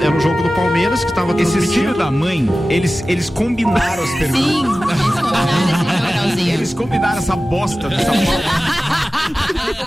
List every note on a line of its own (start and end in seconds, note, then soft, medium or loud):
0.00 2.43 C1 medium
0.00 2.43 C2 medium
0.00 1.28 A#4 medium
1.26 2.43 F3 soft
1.26 2.43 G#3 soft
1.26 2.43 F4 soft
1.26 2.46 G#4 medium
2.46 3.61 C1 medium
2.46 3.62 C2 medium
2.46 3.61 E3 soft
2.46 3.61 G3 soft
2.46 3.62 G4 soft
3.65 6.89 F2 soft
3.65 5.28 F5 medium
3.65 5.31 A#5 medium
4.03 4.62 C3 soft
4.39 4.98 F3 soft
4.76 5.35 G#3 soft
5.13 5.72 F4 soft
5.30 6.89 C5 soft
5.30 6.89 F5 soft
5.30 6.92 G#5 medium
5.50 6.08 G#3 soft
5.88 6.45 F4 soft
6.23 6.79 F3 soft
6.59 6.94 C3 soft
6.91 8.42 A#1 soft
6.91 7.97 G5 medium
7.28 7.84 F2 soft
7.64 8.19 G#3 soft
7.97 8.42 C#4 soft
7.97 8.42 A#4 soft
7.97 8.42 C#5 soft
7.97 8.42 F5 medium
8.33 8.42 F4 soft